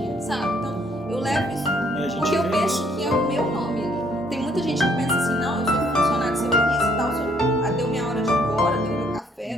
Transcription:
upright piano
Already playing: D2 A2 F3 A3 F4 G4 F5 G5
0.08 D4
0.26 A3
0.42 F3 D5 D6
0.60 A2
0.76 F3
0.91 D4
1.06 A3
1.22 A2
1.30 G2
1.35 G1 G5 G6
1.52 D3
1.66 G3 F5 F6
1.81 A#3
1.95 D4
2.10 G4
2.22 F#2 D#5 D#6
2.39 F#3
2.52 A3 D5 D6
2.68 C4
2.83 D4
2.97 A4
3.06 G2
3.11 G1 C5 C6
3.25 D3
3.38 F3 A#4 A#5
3.53 A#3
3.68 D4
3.82 F4
3.96 D4
4.11 A#3
4.25 D4
4.40 A#3
4.54 F3
4.68 D3
4.81 F1 F2 G5 G6
4.96 C3
5.09 F3 F5 F6
5.26 A3
5.39 F4
5.54 A3
5.67 D2 E5 E6
5.82 D3
5.95 F3 D5 D6
6.10 A#3
6.24 F4
6.40 A#3
6.52 D2 F5 F6
6.66 D3
6.80 G#3 E5 E6
6.97 B3
7.11 E4
7.26 G#4
7.39 C2 A4 A5
7.56 C3
7.70 E3
7.85 A3
8.00 E4
8.15 A3
8.28 D2 D5 D6
8.44 A2
8.58 F3 C5 C6
8.75 A3
8.91 D4
9.08 F4

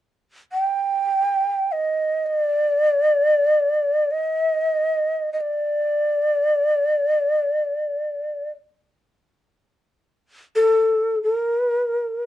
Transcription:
shakuhachi
0.52 G5
1.72 D#5
2.26 D#5
2.38 D5
4.11 D#5
5.33 D#5
5.41 D5
10.55 A4
11.23 A#4

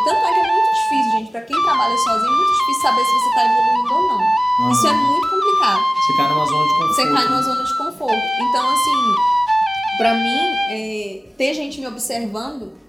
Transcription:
tin whistle
Already playing: B5
0.10 A5
0.27 B5
0.32 A5
0.44 G5
0.49 A5
1.53 E6
1.57 D6
1.74 C6
2.07 E6
2.28 D6
2.60 C6
2.80 C6
3.22 B5
3.33 A5
3.76 B5
3.85 D6
3.89 B5
4.09 B5
4.19 A5
4.37 B5
4.71 D6
4.90 B5
5.23 E6
5.42 D6
5.76 C6
5.95 C6
6.39 B5
6.49 C6 D6
6.81 D6
7.02 E6
8.08 A5
8.13 G5
8.41 B5
8.61 C6 D6
8.94 D6
9.14 B5 D6
9.47 A5
9.62 A5
9.66 G5
9.83 A5
9.88 G5
10.00 F#5
10.05 G5

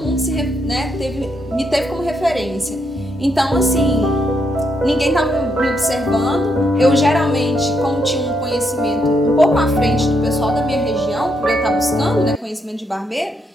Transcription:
grand piano
0.04 C2
0.35 G2
0.63 D4
0.94 G4
1.22 B4
1.51 E5
1.80 B4
2.09 E5
2.38 B4
2.67 D4
2.96 G2
3.25 D4
3.52 C2 B4
3.76 G2 E5
4.03 G4
4.28 B4
4.55 E5
4.81 B4
5.06 C5
5.32 E5
5.56 B4 E6 G6
5.62 B6
5.82 E5
6.06 G2 G4
6.32 B4
6.56 G2 B4
6.80 D3 F5
7.05 D4 A4
7.31 B4
7.55 F5
7.78 B4
8.03 C5
8.27 F5
8.51 B4
8.77 D4 F5
9.03 D3 A4
9.27 D4 B4
9.51 D2 C#5
9.76 A2 F#5
10.00 D4 A4
10.25 C#5
10.49 F#5
10.72 C#5
10.96 D5
11.20 F#5
11.43 C#5 D6 A6
11.49 C#7
11.68 D4 F#5
11.92 A2 A4
12.16 D4 C#5

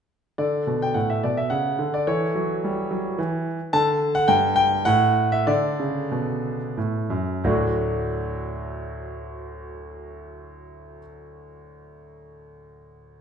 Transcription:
grand piano
0.38 D3 A4 D5
0.67 B2
0.82 G5
0.94 A2 F#5
1.10 E5
1.24 B2 D5
1.37 E5
1.50 C#3 F#5
1.79 D3
1.94 D5
2.07 E3 A4 C#5
2.35 F#3
2.64 G3
2.91 F#3
3.18 E3
3.73 D3 A4 A5
4.15 F#5
4.28 G2 G5
4.56 G5
4.85 A2 F#5
5.32 E5
5.47 D3 A4 D5
5.80 C#3
6.12 B2
6.77 A2
7.10 F#2
7.44 D2 A2 F#3 A3 D4 F#4

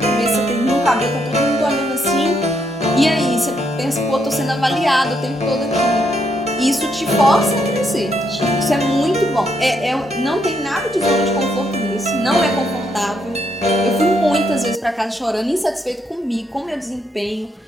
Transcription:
harpsichord
0.01 G#2 F4 G#4 B4
0.26 E5
0.34 G#3
0.48 D5
0.67 F3 C#5
0.86 A4
1.00 D3 B4
1.33 A2 C#4 E4 A4
1.70 C#4 G4
2.05 G3 F4
2.25 D4
2.42 E3 E4
2.81 D2 F3 A3 D4
3.20 F3
3.58 D3
3.96 A2
4.32 D3
4.70 F3
5.05 D3
5.41 A2
5.71 D2 D3 F3
5.76 A3 F4
6.13 G4
6.47 A4
6.81 C5
7.07 C#2 E3 G3
7.11 A3 C#5
7.19 D5
7.26 C#5
7.35 D5
7.41 C#5
7.51 D5
7.57 C#5
7.66 D5
7.76 C#5
8.12 E5
8.40 D2 F3 D4
8.47 D5
8.81 C5
9.14 A#4
9.46 A4
10.11 G4
10.44 A4
10.76 D5
11.01 G2 G3 A#3
11.05 D4 A#4
11.41 C5
11.74 D5
12.06 E5
12.31 F#2 A3 C4 G5
12.36 D4 F#5
13.35 A5
13.62 G2 G3 A#3 D4
13.69 G5
14.00 F5
14.34 E5
14.65 D5

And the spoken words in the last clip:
começo, você termina um cabelo, tá todo mundo olhando assim, e aí você pensa, pô, tô sendo avaliado o tempo todo aqui. Isso te força a crescer. Sim. Isso é muito bom. É, é- não tem nada de zona de conforto nisso, não é confortável. Eu fui muitas vezes pra casa chorando, insatisfeito comigo, com meu desempenho.